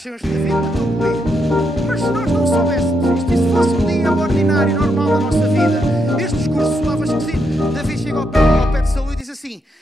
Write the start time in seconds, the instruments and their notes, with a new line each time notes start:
0.23 tuba D#2, euphonium G3, concert bass drum, snare, crash
0.49 french horn section G3 A#3 G4, trumpet section A#4, snare
0.62 snare
0.72 tuba A#1, euphonium A#3, concert bass drum, snare
0.99 french horn section G3 A#3 G4, trumpet section A#4, snare
1.13 snare
1.24 tuba D#2, euphonium D#4, concert bass drum, snare
1.50 french horn section G3 A#3 G4, euphonium D4, trumpet section A#4
1.75 tuba A#1, concert bass drum, snare
2.00 french horn section G3 A#3 G4, euphonium C4, trumpet section A#4, snare
2.14 snare
2.26 tuba F2, euphonium D4, concert bass drum, snare
2.51 french horn section G#3 A#3 F4, trumpet section A#4, snare
2.65 snare
2.77 tuba F2, concert bass drum, snare
3.02 french horn section G#3 A#3 F4, euphonium C4, trumpet section A#4, snare
3.15 snare
3.28 tuba F2, euphonium A#3, concert bass drum, snare
3.53 french horn section G#3 A#3 F4, trumpet section A#4
3.78 tuba F2, euphonium G#3, concert bass drum, snare
4.04 french horn section G#3 A#3 F4, trumpet section A#4, snare
4.17 snare
4.29 tuba G2, euphonium G3, concert bass drum, snare, crash
4.55 french horn section G3 A#3 D#4, trumpet section A#4, snare
4.68 snare
4.80 tuba G2, euphonium A#3, concert bass drum, snare
5.05 french horn section G3 A#3 D#4, trumpet section A#4, snare
5.19 snare
5.31 tuba G#2, euphonium D#4, concert bass drum, snare
5.57 french horn section F3 C4 F4, trumpet section F5
5.81 tuba A#2, euphonium D4, concert bass drum, snare
6.06 french horn section G#3 C4 G4, trumpet section F5, snare
6.20 snare
6.32 tuba D#2, euphonium D#4, concert bass drum, snare
6.57 french horn section G3 A#3 G4, trumpet section D#5, snare
6.71 snare
6.83 tuba A#1, concert bass drum, snare
7.08 french horn section G3 A#3 G4, trumpet section D#5, snare
7.21 snare
7.33 tuba D#2, concert bass drum, snare
7.58 french horn section G3 A#3 G4, trumpet section D#5
7.84 tuba A#1, concert bass drum, snare
8.09 french horn section G3 A#3 G4, trumpet section D#5
8.34 tuba D#2, french horn section G3 A#3 G4, euphonium D#4, trumpet section D#5, concert bass drum, snare, crash